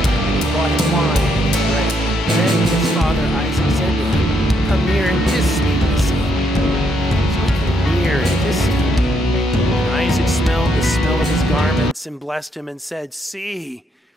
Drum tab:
RD |x-x-x-x-x-x-----|----------------|----------------|----------------|
SD |----o-------oooo|------------o---|------------o---|------------o---|
T2 |----------------|---o--o-o-----o-|---o--o-o-----o-|---o--o-o-----o-|
FT |----------------|o--o--o-oo-o-o-o|o--o--o-oo-o-o-o|o--o--o-oo-o-o-o|
BD |o-----o---------|o-------o-------|o-------o-------|o-------o-------|